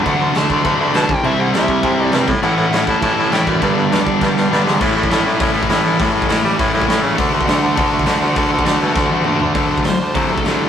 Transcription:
0.04 baritone saxophone D2, overdriven electric guitar D3 F#3 A3 D4, kick, crash
0.08 lead electric guitar F#5
0.20 baritone saxophone D2
0.35 baritone saxophone D2, overdriven electric guitar D3 F#3 A3 D4, lead electric guitar A5, snare, crash
0.50 baritone saxophone D2, lead electric guitar B5, kick
0.64 baritone saxophone D2, overdriven electric guitar D3 F#3 A3 D4, kick, crash
0.80 baritone saxophone D2, lead electric guitar B5
0.94 baritone saxophone B2, overdriven electric guitar D3 F#3 A3 D4, lead electric guitar A5, snare, crash
1.08 baritone saxophone C2, distorted electric guitar C3 G3 C4, lead electric guitar G5, kick
1.24 baritone saxophone C2, overdriven electric guitar C3 G3 C4 E4, lead electric guitar E5, crash
1.39 baritone saxophone C2, lead electric guitar F#5
1.53 baritone saxophone C2, overdriven electric guitar C3 G3 C4 E4, lead electric guitar E5, snare, crash
1.68 baritone saxophone C2, kick
1.83 baritone saxophone C2, overdriven electric guitar C3 G3 C4 E4, kick, crash
1.98 baritone saxophone C2
2.06 lead electric guitar D5
2.12 baritone saxophone G2, overdriven electric guitar C3 G3 C4 E4, snare, crash
2.27 distorted electric guitar A2 E3 A3, baritone saxophone A2, kick
2.42 baritone saxophone A2, overdriven electric guitar A2 E3 A3 C#4 E4, lead electric guitar F#5, crash
2.57 baritone saxophone A2
2.72 baritone saxophone A2, overdriven electric guitar A2 E3 A3 C#4 E4, lead electric guitar F#5, snare, crash
2.87 baritone saxophone A2, lead electric guitar A5, kick
3.01 overdriven electric guitar A2 E3 A3 C#4 E4, baritone saxophone A2, lead electric guitar A5, kick, crash
3.19 baritone saxophone A2
3.31 baritone saxophone A2, overdriven electric guitar A2 E3 A3 C#4 E4, lead electric guitar G5, snare, crash
3.47 baritone saxophone F#2, lead electric guitar D5, kick
3.61 overdriven electric guitar G2 D3 G3 B3 D4, baritone saxophone G2, kick, crash
3.77 baritone saxophone G2
3.92 baritone saxophone G2, overdriven electric guitar G2 D3 G3 B3 D4, snare, crash
4.07 kick
4.20 overdriven electric guitar G2 D3 G3 B3 D4, baritone saxophone G2, kick, snare
4.37 baritone saxophone G2, snare
4.51 baritone saxophone G2, overdriven electric guitar G2 D3 G3 B3 D4, snare
4.65 distorted electric guitar G2 D3 G3, baritone saxophone G#2, snare
4.80 overdriven electric guitar A2 E3 A3 C#4 E4, baritone saxophone A2, kick, crash
4.97 baritone saxophone A2
5.03 kick
5.10 baritone saxophone A2, overdriven electric guitar A2 E3 A3 C#4 E4, snare, open hi-hat
5.25 baritone saxophone A2
5.40 overdriven electric guitar A2 E3 A3 C#4 E4, baritone saxophone A2, kick, open hi-hat
5.53 baritone saxophone A2, distorted electric guitar E3 A3
5.58 distorted electric guitar A2
5.63 kick
5.69 baritone saxophone A2, overdriven electric guitar A2 E3 A3 C#4 E4, snare, open hi-hat
5.83 baritone saxophone A2
5.99 overdriven electric guitar A2 E3 A3 C#4 E4, baritone saxophone A2, kick, open hi-hat
6.14 baritone saxophone A2
6.22 kick
6.28 baritone saxophone A2, overdriven electric guitar A2 E3 A3 C#4 E4, snare, open hi-hat
6.45 baritone saxophone G3
6.58 overdriven electric guitar A2 E3 A3 C#4 E4, baritone saxophone A2, kick, open hi-hat
6.73 baritone saxophone A2, distorted electric guitar A2 E3 A3
6.82 kick
6.87 baritone saxophone A2, overdriven electric guitar A2 E3 A3 C#4 E4, snare, open hi-hat
7.03 baritone saxophone C#3
7.16 baritone saxophone D2, overdriven electric guitar D3 A3 D4 F#4, kick, open hi-hat
7.34 baritone saxophone D2
7.41 kick
7.45 baritone saxophone D2, overdriven electric guitar D3 A3 D4 F#4, snare, open hi-hat
7.62 baritone saxophone D2
7.75 baritone saxophone D2, overdriven electric guitar D3 A3 D4 F#4, kick, open hi-hat
7.92 baritone saxophone D2, distorted electric guitar D3 A3 D4
7.99 kick
8.05 baritone saxophone D2, overdriven electric guitar D3 A3 D4 F#4, snare, open hi-hat
8.21 baritone saxophone D2
8.36 baritone saxophone D2, overdriven electric guitar D3 A3 D4 F#4, kick, open hi-hat
8.52 baritone saxophone D2
8.59 kick
8.65 baritone saxophone D2, overdriven electric guitar D3 A3 D4 F#4, snare, open hi-hat
8.81 baritone saxophone B2
8.94 baritone saxophone D2, overdriven electric guitar D3 A3 D4 F#4, kick, snare
9.10 baritone saxophone D2, distorted electric guitar A3 D4, high tom
9.14 distorted electric guitar D3
9.24 baritone saxophone D2, overdriven electric guitar D3 A3 D4 F#4, mid tom
9.40 baritone saxophone D2, floor tom
9.55 baritone saxophone D2, overdriven electric guitar D3 F#3 A3, distorted electric guitar D4, kick, open hi-hat
9.70 baritone saxophone D2
9.78 kick
9.84 baritone saxophone D2, overdriven electric guitar D3 F#3, distorted electric guitar A3, lead electric guitar C5, snare, open hi-hat
9.99 baritone saxophone D2, distorted electric guitar D3 A3 D4
10.15 baritone saxophone C2, overdriven electric guitar D3 F#3 A3, distorted electric guitar D4, kick, open hi-hat
10.32 lead electric guitar A4
10.38 kick
10.45 baritone saxophone C2, overdriven electric guitar D3 F#3 A3, distorted electric guitar D4, snare, open hi-hat

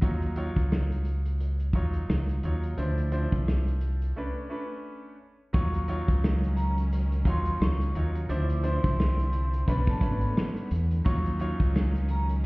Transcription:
0.01 fingered electric bass D#2, grand piano F#3 D#4 F4 C#5, kick, closed hi-hat
0.22 closed hi-hat
0.36 grand piano F#3 D#4 F4 C#5, closed hi-hat
0.56 fingered electric bass C#2, kick, closed hi-hat
0.72 cross-stick, snare
0.92 closed hi-hat
1.05 closed hi-hat
1.26 closed hi-hat
1.40 closed hi-hat
1.60 closed hi-hat
1.73 fingered electric bass D#2, grand piano F#3 D#4 F4 C#5, kick, closed hi-hat
1.93 closed hi-hat
2.10 fingered electric bass C#2, cross-stick, snare
2.29 closed hi-hat
2.43 fingered electric bass D#2, grand piano F#3 D#4 F4 C#5, closed hi-hat
2.63 closed hi-hat
2.77 fingered electric bass D2, grand piano F3 D4 E4 C5, closed hi-hat
2.98 closed hi-hat
3.12 grand piano F3 D4 E4 C5, closed hi-hat
3.32 fingered electric bass C2, kick, closed hi-hat
3.48 cross-stick, snare
3.68 closed hi-hat
3.81 closed hi-hat
4.02 closed hi-hat
4.16 grand piano A3 C#4 D4 B4
4.50 grand piano A3 C#4 D4 B4
5.53 fingered electric bass D#2, string section D#3 F#3 C#4, grand piano F#3 D#4 F4 C#5, vibraphone C#6, kick, closed hi-hat, shaker
5.74 closed hi-hat
5.88 grand piano F#3 D#4 F4 C#5, closed hi-hat, shaker
6.08 fingered electric bass C#2, kick, closed hi-hat, shaker
6.23 cross-stick, snare, shaker
6.44 closed hi-hat
6.56 vibraphone A#5, closed hi-hat, shaker
6.77 closed hi-hat, shaker
6.92 closed hi-hat, shaker
7.12 closed hi-hat
7.25 fingered electric bass D#2, grand piano F#3 D#4 F4 C#5, vibraphone C6, kick, closed hi-hat, shaker
7.45 closed hi-hat
7.61 fingered electric bass C#2, vibraphone C#6, cross-stick, snare, shaker
7.81 closed hi-hat
7.95 fingered electric bass D#2, grand piano F#3 D#4 F4 C#5, closed hi-hat, shaker
8.15 closed hi-hat
8.29 fingered electric bass D2, string section D3 C4 E4, grand piano F3 D4 E4 C5, vibraphone D6, closed hi-hat, shaker
8.50 closed hi-hat
8.63 grand piano F3 D4 E4 C5, vibraphone C6, closed hi-hat, shaker
8.84 fingered electric bass C2, kick, closed hi-hat, shaker
8.99 cross-stick, snare, shaker
9.19 closed hi-hat
9.33 closed hi-hat, shaker
9.53 closed hi-hat, shaker
9.67 fingered electric bass B1, string section D3 A3 B3, grand piano A3 C#4 D4 B4, vibraphone B5, kick, closed hi-hat, shaker
9.87 vibraphone A5, kick, snare, closed hi-hat
10.00 fingered electric bass G#1, grand piano A3 C#4 D4 B4, vibraphone B5, kick, closed hi-hat, shaker
10.21 closed hi-hat
10.37 cross-stick, snare, shaker
10.57 closed hi-hat
10.71 fingered electric bass E2, closed hi-hat, shaker
10.91 closed hi-hat
11.05 fingered electric bass D#2, string section D#3 F#3 C#4, grand piano F#3 D#4 F4 C#5, vibraphone C#6, kick, closed hi-hat, shaker
11.26 closed hi-hat
11.39 grand piano F#3 D#4 F4 C#5, closed hi-hat, shaker
11.60 fingered electric bass C#2, kick, closed hi-hat, shaker
11.75 cross-stick, snare, shaker
11.95 closed hi-hat
12.09 vibraphone A#5, closed hi-hat, shaker
12.29 closed hi-hat, shaker

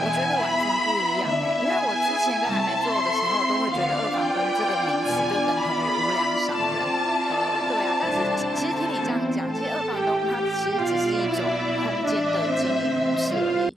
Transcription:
Already playing: violin section G#3 E5 G#5
0.00 double bass section E1, cello section E2, viola section B3 E4
0.18 violin section B3
0.40 violin section E4 B5
0.61 violin section G#4
0.81 violin section E4
1.02 violin section B3
1.24 double bass section D2, cello section D2, violin section D4 E5
1.46 violin section E4
1.66 violin section G#4 G#5
1.86 violin section B4
2.07 violin section G#4
2.28 violin section E4
2.46 double bass section C2, cello section C2, violin section A3 A5, viola section C4
2.67 violin section C4
2.86 violin section E4 C6
3.08 violin section A4
3.28 violin section E4
3.49 violin section C4
3.71 cello section D2, double bass section D2, violin section B3 D5 F5, viola section F4
3.94 violin section D4
4.16 violin section F4 G5
4.41 violin section B4
4.63 violin section F4
4.85 violin section D4
5.07 double bass section E1, cello section E2, viola section B3, violin section B3 G#5
5.34 violin section D4
5.55 violin section E4 B5
5.82 violin section G#4
6.06 violin section E4
6.33 violin section D4
6.55 double bass section A1, cello section A2, violin section A3 A5, viola section C4
6.81 violin section C4
7.05 violin section E4
7.30 violin section A4
7.54 violin section E4
7.80 violin section C4
8.03 double bass section E1, cello section C2, violin section A3 C5 D5, viola section D4 E4
8.27 violin section C4
8.51 cello section D2, viola section C4, violin section E4 C5
8.76 violin section A4
9.03 cello section E2, violin section E4
9.26 violin section C4
9.49 double bass section A1, cello section A2, viola section A4, violin section A5
9.93 viola section G4, violin section G5
10.80 double bass section B1, cello section B2, viola section F4, violin section D5 F5
11.21 viola section E4, violin section E5
12.05 double bass section A1, cello section A2, viola section D4, violin section D5 E5
12.47 viola section C4, violin section C5
13.32 cello section C2, double bass section C2, viola section F4, violin section C5 F5

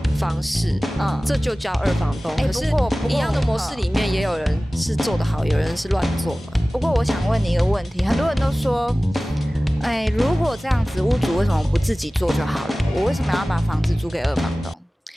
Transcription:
0.04 fingered electric bass D2, kick, open hi-hat
0.18 closed hi-hat
0.30 closed hi-hat
0.45 muted fingered electric bass stroke
0.55 fingered electric bass A1, closed hi-hat
0.70 fingered electric bass F#2, closed hi-hat
0.81 muted fingered electric bass stroke, snare, closed hi-hat
0.96 fingered electric bass D2
1.08 closed hi-hat
1.23 fingered electric bass D2, closed hi-hat
1.35 kick, closed hi-hat
1.49 closed hi-hat
1.61 closed hi-hat
1.74 kick, closed hi-hat
1.85 fingered electric bass A1, snare, closed hi-hat
2.00 closed hi-hat
2.12 open hi-hat
2.27 snare, closed hi-hat
2.37 fingered electric bass D2, kick, closed hi-hat
2.52 muted fingered electric bass stroke, closed hi-hat
2.63 fingered electric bass A1, closed hi-hat
2.78 fingered electric bass F#2, kick, closed hi-hat
2.89 muted fingered electric bass stroke, snare, closed hi-hat
3.02 fingered electric bass D2, closed hi-hat
3.17 open hi-hat
3.29 fingered electric bass D2, snare, closed hi-hat
3.42 kick, closed hi-hat
3.58 closed hi-hat
3.68 closed hi-hat
3.83 kick, closed hi-hat
3.94 fingered electric bass A#1, snare, closed hi-hat
4.09 closed hi-hat
4.21 open hi-hat
4.35 closed hi-hat
4.46 fingered electric bass A1, kick, closed hi-hat
4.61 muted fingered electric bass stroke
4.72 fingered electric bass E2, closed hi-hat
4.86 fingered electric bass D2, closed hi-hat
4.98 muted fingered electric bass stroke, snare, closed hi-hat
5.12 fingered electric bass A1
5.24 closed hi-hat
5.38 fingered electric bass A1, closed hi-hat
5.50 kick, closed hi-hat
5.64 snare, closed hi-hat
5.77 closed hi-hat
5.91 kick, closed hi-hat
6.02 fingered electric bass E2, snare, closed hi-hat
6.17 closed hi-hat
6.29 open hi-hat
6.44 closed hi-hat
6.55 fingered electric bass A1, kick, closed hi-hat
6.69 muted fingered electric bass stroke, closed hi-hat
6.81 fingered electric bass E2, closed hi-hat
6.96 fingered electric bass D2, kick, closed hi-hat
7.08 muted fingered electric bass stroke, snare, closed hi-hat
7.21 fingered electric bass A1, closed hi-hat
7.34 open hi-hat
7.47 fingered electric bass A1, closed hi-hat
7.59 kick, closed hi-hat
7.74 closed hi-hat
7.85 closed hi-hat
7.99 kick, closed hi-hat
8.10 fingered electric bass E2, snare, closed hi-hat
8.25 closed hi-hat
8.37 fingered electric bass D2, kick, snare, open hi-hat
8.51 closed hi-hat
8.63 closed hi-hat
8.77 muted fingered electric bass stroke
8.88 fingered electric bass A1, closed hi-hat
9.03 fingered electric bass F#2, closed hi-hat
9.15 muted fingered electric bass stroke, snare, closed hi-hat
9.30 fingered electric bass D2
9.41 closed hi-hat
9.55 fingered electric bass D2, closed hi-hat
9.67 kick, closed hi-hat
9.81 snare, closed hi-hat
9.93 closed hi-hat
10.07 kick, closed hi-hat
10.18 fingered electric bass A1, snare, closed hi-hat
10.33 closed hi-hat
10.45 open hi-hat
10.60 closed hi-hat
10.71 fingered electric bass G1, kick, closed hi-hat
10.85 snare, closed hi-hat
10.97 fingered electric bass D2, closed hi-hat
11.11 fingered electric bass B1, kick, snare, closed hi-hat
11.22 muted fingered electric bass stroke, snare, closed hi-hat
11.37 fingered electric bass G1, closed hi-hat
11.50 open hi-hat
11.64 fingered electric bass G1, closed hi-hat
11.76 kick, closed hi-hat
11.90 closed hi-hat
12.02 closed hi-hat
12.16 kick, closed hi-hat
12.28 fingered electric bass D2, snare, closed hi-hat
12.42 closed hi-hat
12.55 snare
12.69 snare
12.80 fingered electric bass A1, kick, crash
12.95 snare, closed hi-hat
13.06 fingered electric bass E2, closed hi-hat
13.20 fingered electric bass D2, snare, closed hi-hat
13.32 muted fingered electric bass stroke, snare, closed hi-hat
13.47 fingered electric bass A1
13.58 closed hi-hat
13.72 fingered electric bass A1, closed hi-hat
13.84 kick, closed hi-hat
13.99 closed hi-hat
14.10 closed hi-hat
14.24 kick, closed hi-hat
14.36 fingered electric bass E2, snare, closed hi-hat
14.51 closed hi-hat
14.63 open hi-hat

